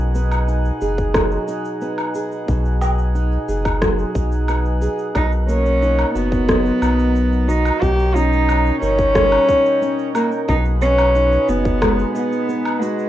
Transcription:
0.00 0.71 B1 loud
0.00 2.47 B2 medium
0.00 0.48 D#4 medium
0.00 7.78 D#4 medium
0.00 5.11 G#4 medium
0.00 7.77 F#5 medium
0.15 1.81 B3 medium
0.15 shaker medium
0.32 low woodblock medium
0.32 shaker soft
0.48 1.48 D#4 medium
0.48 shaker soft
0.65 shaker soft
0.81 1.38 F#1 medium
0.81 2.14 G#4 medium
0.81 shaker medium
0.98 kick loud
0.98 shaker soft
1.14 3.81 F#3 medium
1.14 kick loud
1.14 cross-stick medium
1.14 low woodblock medium
1.14 shaker soft
1.31 shaker soft
1.48 3.15 D#4 medium
1.48 shaker medium
1.65 shaker soft
1.81 2.81 B3 medium
1.81 shaker soft
1.98 low woodblock medium
1.98 shaker soft
2.15 3.47 G#4 medium
2.15 shaker medium
2.32 shaker soft
2.48 3.38 B1 loud
2.48 5.14 B2 medium
2.48 kick loud
2.48 shaker soft
2.65 shaker soft
2.81 4.48 B3 medium
2.81 low woodblock medium
2.81 shaker medium
2.98 shaker soft
3.15 4.15 D#4 medium
3.15 shaker soft
3.32 shaker soft
3.48 4.05 F#1 loud
3.48 4.80 G#4 medium
3.48 shaker medium
3.65 kick loud
3.65 low woodblock medium
3.65 shaker soft
3.82 6.48 F#3 medium
3.82 kick loud
3.82 cross-stick medium
3.82 shaker soft
3.99 shaker soft
4.15 4.88 B1 medium
4.15 5.81 D#4 medium
4.15 kick loud
4.15 shaker medium
4.32 shaker soft
4.48 5.48 B3 medium
4.48 low woodblock medium
4.48 shaker soft
4.65 shaker soft
4.82 5.22 G#4 medium
4.82 shaker medium
4.99 shaker soft
5.15 6.05 B1 medium
5.15 7.80 B2 medium
5.15 5.31 D#4 medium
5.15 7.79 A#4 medium
5.15 kick loud
5.15 low woodblock medium
5.15 shaker soft
5.32 shaker soft
5.49 7.85 A#3 medium
5.49 6.11 C#4 loud
5.49 shaker medium
5.66 shaker soft
5.82 6.81 D#4 medium
5.82 shaker soft
5.99 low woodblock medium
5.99 shaker soft
6.15 6.71 F#1 medium
6.15 7.49 B3 loud
6.15 7.47 F#4 medium
6.15 shaker medium
6.32 kick loud
6.32 shaker soft
6.48 7.88 F#3 medium
6.48 kick loud
6.48 cross-stick medium
6.48 shaker soft
6.66 shaker soft
6.82 7.71 B1 medium
6.82 8.18 D#4 medium
6.82 low woodblock medium
6.82 shaker medium
6.99 shaker soft
7.16 shaker soft
7.32 shaker soft
7.48 7.83 D#4 loud
7.48 7.88 F#4 medium
7.48 shaker medium
7.65 low woodblock medium
7.65 shaker soft
7.81 8.72 B1 loud
7.81 10.47 B2 medium
7.81 13.09 D#4 medium
7.81 8.16 G4 loud
7.81 10.46 A#4 medium
7.81 10.46 C#5 medium
7.81 10.46 G5 medium
7.81 kick loud
7.81 shaker soft
7.99 shaker soft
8.14 9.81 C#4 medium
8.14 8.81 D#4 loud
8.14 shaker medium
8.33 shaker soft
8.48 9.48 D#4 medium
8.48 low woodblock medium
8.48 shaker soft
8.66 shaker soft
8.81 9.38 G1 medium
8.81 10.11 C#4 loud
8.81 10.14 A#4 medium
8.81 shaker medium
8.99 kick loud
8.99 shaker soft
9.15 10.55 G3 medium
9.15 kick loud
9.15 cross-stick medium
9.15 shaker soft
9.32 low woodblock medium
9.32 shaker soft
9.48 11.15 D#4 medium
9.48 kick medium
9.48 shaker medium
9.66 shaker soft
9.82 10.55 C#4 medium
9.82 shaker soft
9.99 shaker soft
10.14 10.29 A#3 medium
10.14 10.55 A#4 medium
10.14 low woodblock medium
10.14 shaker medium
10.32 shaker soft
10.48 11.38 B1 loud
10.48 13.09 B2 medium
10.48 10.63 D#4 medium
10.48 13.09 G#4 medium
10.48 13.09 B4 medium
10.48 13.09 F#5 medium
10.48 kick loud
10.48 shaker soft
10.65 shaker soft
10.81 12.47 B3 medium
10.81 11.50 C#4 loud
10.81 shaker medium
10.98 low woodblock medium
10.98 shaker soft
11.15 12.14 D#4 medium
11.15 shaker soft
11.32 shaker soft
11.48 12.05 F#1 medium
11.48 12.14 B3 medium
11.48 12.81 F#4 medium
11.48 shaker medium
11.65 kick loud
11.65 shaker soft
11.81 13.09 G#3 medium
11.81 kick loud
11.81 cross-stick medium
11.81 low woodblock medium
11.81 shaker soft
11.99 shaker soft
12.15 12.83 B3 medium
12.15 13.09 D#4 medium
12.15 shaker medium
12.32 shaker soft
12.48 13.09 B3 medium
12.48 shaker soft
12.65 low woodblock medium
12.65 shaker soft
12.81 13.09 G#3 medium
12.81 13.09 F#4 medium
12.81 shaker medium
12.99 shaker soft

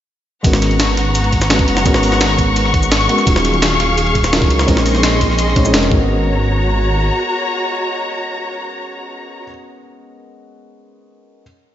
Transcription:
0.43 0.96 G#1 loud
0.43 1.48 G#3 medium
0.43 1.48 B3 medium
0.43 3.24 B3 medium
0.43 1.48 C#4 medium
0.43 1.49 F#4 medium
0.43 1.49 A#4 medium
0.43 3.24 F#5 medium
0.43 3.24 A#5 medium
0.43 5.88 C#6 medium
0.43 kick loud
0.43 closed hi-hat loud
0.43 ride medium
0.43 shaker soft
0.53 snare medium
0.62 snare soft
0.62 closed hi-hat medium
0.62 ride medium
0.62 shaker soft
0.71 closed hi-hat soft
0.80 snare loud
0.80 closed hi-hat loud
0.80 ride medium
0.80 shaker medium
0.97 1.67 G#1 medium
0.97 snare medium
0.97 closed hi-hat medium
0.97 ride medium
1.15 closed hi-hat loud
1.15 ride medium
1.15 shaker medium
1.24 ride soft
1.32 kick medium
1.32 closed hi-hat medium
1.32 ride medium
1.42 snare soft
1.42 snare medium
1.42 closed hi-hat soft
1.42 shaker medium
1.49 1.82 G#3 medium
1.49 1.83 B3 medium
1.49 1.83 C#4 medium
1.49 1.84 F#4 medium
1.49 1.84 B4 medium
1.49 snare loud
1.49 closed hi-hat medium
1.49 ride medium
1.49 shaker soft
1.59 kick loud
1.59 closed hi-hat soft
1.68 1.84 F#1 medium
1.68 closed hi-hat medium
1.68 ride medium
1.77 snare medium
1.77 shaker soft
1.84 2.37 G#1 loud
1.84 3.06 G#3 medium
1.84 3.07 B3 medium
1.84 3.07 C#4 medium
1.84 3.07 F#4 medium
1.84 3.08 A#4 loud
1.84 kick loud
1.84 closed hi-hat medium
1.84 ride medium
1.84 shaker soft
1.94 snare medium
2.03 closed hi-hat medium
2.03 open hi-hat medium
2.03 shaker soft
2.12 snare soft
2.12 closed hi-hat soft
2.21 snare loud
2.21 closed hi-hat loud
2.21 ride medium
2.21 shaker soft
2.39 3.08 G#1 medium
2.39 kick medium
2.39 closed hi-hat medium
2.39 ride medium
2.39 shaker soft
2.56 closed hi-hat medium
2.56 ride medium
2.56 shaker soft
2.65 snare soft
2.74 kick loud
2.74 closed hi-hat medium
2.74 ride medium
2.83 closed hi-hat soft
2.83 shaker medium
2.92 snare loud
2.92 closed hi-hat medium
2.92 ride medium
2.92 shaker soft
3.01 closed hi-hat soft
3.08 3.24 G#3 medium
3.08 3.25 B3 medium
3.08 3.25 C#4 medium
3.08 3.25 F#4 medium
3.08 3.25 A#4 medium
3.08 closed hi-hat medium
3.08 ride medium
3.18 snare medium
3.18 shaker soft
3.25 3.78 D#1 loud
3.25 4.30 F#3 medium
3.25 4.30 C#4 medium
3.25 4.31 D#4 medium
3.25 4.31 F4 medium
3.25 4.67 G#4 medium
3.25 4.32 G#4 medium
3.25 4.67 F5 medium
3.25 kick loud
3.25 closed hi-hat medium
3.25 ride medium
3.25 shaker soft
3.36 snare medium
3.45 snare soft
3.45 closed hi-hat medium
3.45 ride medium
3.45 shaker soft
3.54 closed hi-hat soft
3.62 snare loud
3.62 closed hi-hat loud
3.62 ride medium
3.62 shaker soft
3.80 4.49 D#1 medium
3.80 snare medium
3.80 closed hi-hat medium
3.80 ride medium
3.98 closed hi-hat medium
3.98 ride medium
3.98 shaker soft
4.07 ride soft
4.15 kick medium
4.15 closed hi-hat medium
4.15 ride medium
4.24 snare soft
4.24 snare medium
4.24 closed hi-hat soft
4.24 shaker medium
4.32 4.66 F#3 medium
4.32 4.66 C#4 medium
4.32 4.66 D#4 medium
4.32 4.66 F4 medium
4.32 4.66 A#4 medium
4.32 snare loud
4.32 closed hi-hat medium
4.32 ride medium
4.32 shaker soft
4.42 kick loud
4.42 closed hi-hat soft
4.50 4.66 C#2 medium
4.50 closed hi-hat medium
4.50 ride medium
4.59 snare medium
4.59 shaker soft
4.66 5.20 A#1 loud
4.66 5.54 G#3 loud
4.66 5.54 C4 medium
4.66 5.55 C#4 medium
4.66 5.55 D#4 medium
4.66 5.90 G#4 medium
4.66 5.55 A#4 loud
4.66 5.90 D#5 medium
4.66 5.90 C6 medium
4.66 kick loud
4.66 closed hi-hat medium
4.66 ride medium
4.66 shaker soft
4.77 snare medium
4.86 closed hi-hat medium
4.86 open hi-hat medium
4.86 shaker soft
4.95 snare soft
4.95 closed hi-hat soft
5.03 snare loud
5.03 closed hi-hat medium
5.03 ride medium
5.03 shaker soft
5.21 5.73 A#1 medium
5.21 kick medium
5.21 closed hi-hat medium
5.21 ride medium
5.21 shaker soft
5.30 snare soft
5.39 closed hi-hat medium
5.39 ride medium
5.39 shaker soft
5.47 snare soft
5.55 5.63 G#3 medium
5.55 5.63 C4 medium
5.55 5.63 C#4 medium
5.55 5.63 D#4 medium
5.55 5.63 C#5 medium
5.55 kick loud
5.55 closed hi-hat medium
5.55 ride medium
5.64 5.71 G#3 medium
5.64 5.72 C4 medium
5.64 5.72 C#4 medium
5.64 5.72 D#4 medium
5.64 5.72 G#4 loud
5.64 closed hi-hat soft
5.64 shaker medium
5.73 5.90 F1 medium
5.73 5.87 G#3 medium
5.73 5.91 C4 medium
5.73 5.90 C#4 medium
5.73 5.92 D#4 medium
5.73 5.92 A#4 loud
5.73 snare loud
5.73 closed hi-hat medium
5.73 ride medium
5.73 shaker soft
5.83 closed hi-hat soft
5.89 7.11 G#1 loud
5.89 9.43 G#3 medium
5.89 9.44 B3 medium
5.89 9.45 C#4 medium
5.89 9.45 F#4 medium
5.89 9.46 F#4 medium
5.89 9.45 C#5 medium
5.89 9.45 A#5 medium
5.89 kick loud
5.94 9.48 A#4 medium

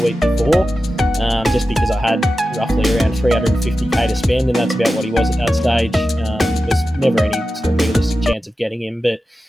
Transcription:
0.00 0.50 D3 medium
0.00 0.50 F3 medium
0.00 0.49 A#3 medium
0.06 maracas soft
0.22 0.47 A#1 medium
0.22 0.50 F3 medium
0.22 0.50 A#3 medium
0.22 0.50 D4 medium
0.22 0.50 A#4 medium
0.22 0.33 D5 medium
0.22 maracas medium
0.37 maracas medium
0.53 0.91 G#1 loud
0.53 5.44 D#3 medium
0.53 0.95 G#3 medium
0.53 2.98 G#3 medium
0.53 0.95 B3 medium
0.53 5.44 B3 medium
0.53 0.95 D#4 medium
0.53 0.96 B4 loud
0.53 0.64 D#5 loud
0.53 kick loud
0.53 closed hi-hat medium
0.53 maracas medium
0.68 maracas medium
0.84 maracas medium
0.99 1.37 F#1 medium
0.99 1.13 G#3 medium
0.99 1.13 B3 medium
0.99 1.13 D#4 medium
0.99 1.13 B4 medium
0.99 1.11 F#5 medium
0.99 kick medium
0.99 maracas medium
1.14 closed hi-hat medium
1.14 maracas medium
1.30 maracas medium
1.45 1.71 F#1 medium
1.45 1.59 G#3 medium
1.45 1.59 B3 medium
1.45 1.60 D#4 medium
1.45 1.60 B4 medium
1.45 1.57 G#5 medium
1.45 kick medium
1.45 cross-stick medium
1.45 snare loud
1.45 maracas medium
1.61 maracas medium
1.76 2.02 G#1 loud
1.76 1.88 G#5 medium
1.76 kick loud
1.76 closed hi-hat medium
1.76 maracas medium
1.92 maracas soft
2.07 2.21 G#3 medium
2.07 2.21 B3 medium
2.07 2.21 D#4 medium
2.07 2.21 B4 medium
2.07 maracas soft
2.23 2.34 F#5 medium
2.23 kick loud
2.23 cross-stick loud
2.23 maracas medium
2.38 2.82 G#5 medium
2.38 closed hi-hat medium
2.38 maracas medium
2.54 maracas soft
2.69 2.95 G#1 medium
2.69 2.97 G#3 medium
2.69 2.98 B3 medium
2.69 2.98 D#4 medium
2.69 2.98 B4 medium
2.69 maracas medium
2.84 cross-stick medium
2.84 snare loud
2.84 maracas medium
3.00 3.38 B1 loud
3.00 3.43 F#3 loud
3.00 5.45 F#3 medium
3.00 3.43 B3 medium
3.00 3.43 D#4 medium
3.00 3.43 B4 loud
3.00 kick loud
3.00 closed hi-hat medium
3.00 maracas medium
3.16 maracas medium
3.31 3.43 D#5 medium
3.31 maracas medium
3.46 3.85 A#1 loud
3.46 3.60 F#3 medium
3.46 3.60 B3 medium
3.46 3.61 D#4 medium
3.46 3.61 B4 medium
3.46 kick medium
3.46 maracas medium
3.62 closed hi-hat medium
3.62 maracas medium
3.78 maracas medium
3.92 4.18 A#1 medium
3.92 4.07 F#3 medium
3.92 4.07 B3 medium
3.92 4.07 D#4 medium
3.92 4.07 B4 medium
3.92 4.04 F#5 medium
3.92 kick medium
3.92 cross-stick medium
3.92 snare loud
3.92 maracas medium
4.09 maracas medium
4.23 4.49 B1 loud
4.23 kick loud
4.23 closed hi-hat medium
4.23 maracas medium
4.39 maracas soft
4.54 4.69 F#3 medium
4.54 4.69 B3 medium
4.54 4.69 D#4 medium
4.54 4.69 B4 medium
4.54 snare medium
4.54 high timbale medium
4.54 maracas soft
4.70 cross-stick loud
4.70 maracas medium
4.85 cross-stick loud
4.85 snare loud
4.85 closed hi-hat medium
4.85 high timbale medium
4.85 maracas medium
5.01 maracas medium
5.16 5.42 B1 medium
5.16 5.45 F#3 medium
5.16 5.45 B3 medium
5.16 5.45 D#4 medium
5.16 5.45 B4 medium
5.16 5.28 F#5 medium
5.16 maracas soft
5.32 maracas medium
5.47 5.86 D#2 loud
5.47 5.90 F#3 medium
5.47 7.93 F#3 medium
5.47 5.90 A#3 medium
5.47 8.33 A#3 medium
5.47 7.93 D#4 medium
5.47 5.90 D#4 medium
5.47 5.90 A#4 loud
5.47 5.59 C#5 loud
5.47 kick loud
5.47 closed hi-hat medium
5.47 maracas medium
5.63 maracas medium
5.79 maracas medium
5.93 6.32 D2 medium
5.93 6.08 F#3 medium
5.93 6.08 A#3 medium
5.93 6.08 D#4 medium
5.93 6.08 A#4 medium
5.93 6.05 D#5 medium
5.93 kick medium
5.93 maracas medium
6.09 closed hi-hat medium
6.09 maracas medium
6.25 maracas medium
6.40 6.66 D2 medium
6.40 6.54 F#3 medium
6.40 6.54 A#3 medium
6.40 6.54 D#4 medium
6.40 6.54 A#4 medium
6.40 6.52 F#5 medium
6.40 kick medium
6.40 cross-stick medium
6.40 snare loud
6.40 maracas soft
6.56 maracas medium
6.71 6.96 D#2 loud
6.71 6.83 F#5 medium
6.71 kick loud
6.71 closed hi-hat medium
6.71 maracas medium
6.87 maracas soft
7.02 7.16 F#3 medium
7.02 7.16 A#3 medium
7.02 7.16 D#4 medium
7.02 7.16 A#4 medium
7.02 maracas soft
7.18 7.29 D#5 medium
7.18 kick loud
7.18 cross-stick loud
7.18 maracas medium
7.33 7.77 F#5 medium
7.33 closed hi-hat medium
7.33 maracas medium
7.48 maracas medium
7.64 7.89 D#2 medium
7.64 7.78 F#3 medium
7.64 7.78 A#3 medium
7.64 7.78 D#4 medium
7.64 7.78 A#4 medium
7.64 maracas medium
7.79 cross-stick medium
7.79 snare loud
7.79 maracas medium
7.95 8.33 A#1 loud
7.95 8.33 D3 medium
7.95 8.33 F3 loud
7.95 8.33 F3 medium
7.95 8.33 A#3 medium
7.95 8.33 D4 medium
7.95 8.33 A#4 loud
7.95 kick loud
7.95 closed hi-hat medium
7.95 maracas medium
8.10 maracas medium
8.26 8.33 D5 medium
8.26 maracas medium

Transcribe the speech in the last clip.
week before, um, just because I had roughly around three hundred and fifty k to spend, and that's about what he was at that stage. Um, was never any sort of realistic chance of getting him, but